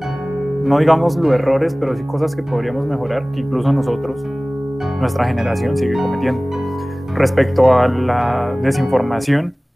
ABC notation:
X:1
M:4/4
L:1/8
Q:1/4=52
K:F#
V:1 name="Harp"
[FGcf]2 [Ece]6 | [Fcf] [Gg] [Afa] [Bb]2 [Aa] [Gg] [Ff] |]
V:2 name="Harp" clef=bass
[C,,C,] [G,C] [C,,C,] [G,C] [C,,C,] [G,C] [C,,C,] [G,C] | [F,,,F,,] [F,A,C] [F,,,F,,] [F,A,C] [F,,,F,,] [F,A,C] [F,,,F,,] [F,A,C] |]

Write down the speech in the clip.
no digamos los errores, pero sí cosas que podríamos mejorar, que incluso nosotros, nuestra generación, sigue cometiendo. Respecto a la desinformación,